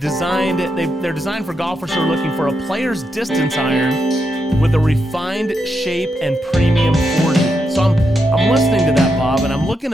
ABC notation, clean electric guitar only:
X:1
M:4/4
L:1/16
Q:"Swing 16ths" 1/4=74
K:Am
V:1 name="Clean electric guitar"
[G,CA] [G,CB] [G,CA]6- [G,CA] [G,CA]6- [G,CA] | [G,CA] [G,CA] [G,CA]12- [G,CA]2 | [G,CA] [G,CB] [G,CA]6- [G,CA] [G,CA]6- [G,CA] |]